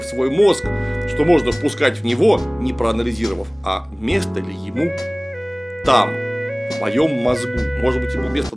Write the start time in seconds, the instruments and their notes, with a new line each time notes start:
Already playing: upright bass D2, grand piano E3 B3 C#4 D4 G#4 A4, clarinet C#5
0.41 clarinet B4
0.63 upright bass G#1, grand piano F#3 G#3 B3 D4 G#4, brush sweep
1.51 upright bass G#2, snare, hi-hat pedal
2.08 snare
2.35 upright bass C#2, grand piano F3 G#3 B3 C#4, brush sweep, snare
2.40 grand piano G#4
3.24 snare, hi-hat pedal
4.08 upright bass F#2, grand piano F#3 A3 C#4 E4, brush sweep
4.13 grand piano G#4
4.76 clarinet C#5
4.98 snare, hi-hat pedal
5.34 clarinet B4
5.83 upright bass A2, grand piano B3 E4 F#4 A4, brush sweep, snare
5.90 clarinet B4
6.49 clarinet C#5
6.70 snare, hi-hat pedal
6.99 upright bass C#3
7.28 upright bass G#2
7.36 clarinet B4
7.56 upright bass C#2, brush sweep, snare
8.16 grand piano E3 G3 B3 C#4 G4
8.44 snare, hi-hat pedal